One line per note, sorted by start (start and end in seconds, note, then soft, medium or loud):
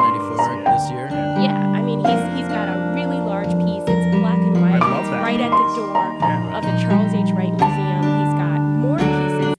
0.00 0.63 G1 medium
0.00 2.06 G2 medium
0.00 1.35 G3 medium
0.00 2.06 A#3 soft
0.00 1.10 D4 soft
0.00 2.08 A#4 medium
0.00 0.37 C6 medium
0.39 0.67 A#5 medium
0.66 0.87 D2 medium
0.66 2.09 G5 medium
1.10 2.02 D2 medium
1.10 2.06 D4 soft
1.36 2.02 G3 medium
2.04 3.40 F1 medium
2.04 4.12 F3 medium
2.04 4.82 A#3 medium
2.04 2.48 D4 soft
2.04 3.86 A#4 medium
2.04 3.40 F5 medium
2.49 4.83 D4 medium
3.44 3.64 F2 medium
3.87 4.79 F2 medium
3.87 4.80 A#4 medium
4.12 4.54 G3 medium
4.55 4.82 F3 medium
4.81 6.17 D#2 medium
4.81 7.56 D#3 medium
4.81 6.89 G3 medium
4.81 5.24 A#3 medium
4.81 6.62 D#4 medium
4.81 7.61 G4 medium
4.81 5.53 D6 medium
5.25 7.60 A#3 medium
5.52 5.96 C6 medium
5.95 6.20 A#5 medium
6.20 6.41 A#1 medium
6.20 7.65 A#5 medium
6.63 7.55 A#1 medium
6.63 7.56 D#4 medium
6.90 7.56 G3 soft
7.59 8.94 D2 medium
7.59 8.95 D3 medium
7.59 8.96 G3 soft
7.59 8.02 D4 medium
7.59 9.00 G4 medium
7.59 8.96 A5 medium
8.03 8.99 D4 medium
8.98 9.19 D2 medium
8.98 9.54 D3 medium
8.98 9.54 F#3 soft
8.98 9.41 D4 medium
8.98 9.54 F#4 medium
8.98 9.54 A4 medium
9.40 9.54 A1 medium
9.40 9.54 D4 medium